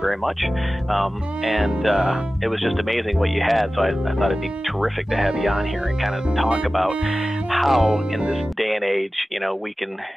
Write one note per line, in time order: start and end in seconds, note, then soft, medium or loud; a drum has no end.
0.01 0.40 E2 medium
0.40 0.78 C2 medium
0.40 1.01 F3 medium
0.40 1.02 B3 medium
0.40 1.02 E4 medium
0.44 1.02 A4 medium
0.79 1.17 B1 medium
1.18 1.56 E2 medium
1.18 1.81 D#4 medium
1.57 1.95 D2 medium
1.57 2.18 D3 medium
1.57 2.18 F3 medium
1.57 2.18 G3 medium
1.57 2.18 C4 medium
1.85 2.33 E4 medium
1.95 2.34 C2 medium
2.35 2.73 G2 medium
2.61 2.73 D3 medium
2.61 2.74 G3 medium
2.61 2.74 C4 medium
2.61 2.74 F4 medium
2.73 3.12 F2 medium
3.12 3.51 E2 medium
3.12 3.53 E3 medium
3.12 3.53 A3 soft
3.12 3.54 D4 soft
3.12 3.54 E4 medium
3.51 3.90 D#2 medium
3.51 4.19 C4 medium
3.78 4.14 C4 medium
3.78 4.15 F4 medium
3.78 4.14 G4 medium
3.78 4.15 G#4 medium
3.91 4.29 C2 medium
4.17 4.29 F3 medium
4.17 4.29 A#3 medium
4.17 4.70 D#4 medium
4.17 4.29 D#4 medium
4.17 4.29 G4 medium
4.29 4.53 A#1 medium
4.55 muted upright bass stroke soft
4.68 5.06 G#1 medium
5.07 5.20 A1 medium
5.07 5.74 D#4 medium
5.20 5.32 G#1 medium
5.33 5.46 G1 medium
5.33 5.46 F3 medium
5.33 5.46 A#3 medium
5.33 5.46 D#4 medium
5.33 5.46 G4 medium
5.46 5.84 A#1 medium
5.73 5.89 F4 medium
5.85 6.23 C2 medium
5.85 6.50 C4 medium
6.24 6.62 D2 medium
6.24 6.84 G#3 soft
6.24 6.84 D4 medium
6.24 6.84 D#4 medium
6.24 6.85 F4 medium
6.50 6.63 D#4 loud
6.63 6.87 D#2 medium
6.88 7.44 D#4 medium
6.88 muted upright bass stroke soft
7.02 7.39 G#2 medium
7.40 7.78 F2 medium
7.40 7.66 F4 loud
7.66 8.16 D#3 medium
7.66 8.22 C4 medium
7.66 8.17 D4 medium
7.66 8.17 F4 medium
7.66 8.16 G#4 medium
7.80 8.18 G2 medium
8.19 8.53 D#2 medium
8.19 8.53 G3 medium
8.19 8.53 C4 medium
8.19 8.45 D4 medium
8.19 8.53 F4 medium
8.19 8.53 A#4 medium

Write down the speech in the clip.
very much. Um, and uh, it was just amazing what you had. So I, I thought it'd be terrific to have you on here and kind of talk about how in this day and age you know we can